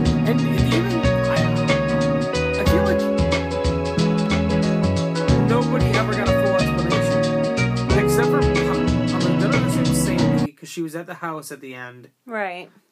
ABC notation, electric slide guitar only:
X:1
M:4/4
L:1/8
Q:"Swing 16ths" 1/4=92
K:B
V:1 name="Electric slide guitar"
z3 c d c2 B | c3 z4 z | z3 c d c2 A | G3 z4 z |]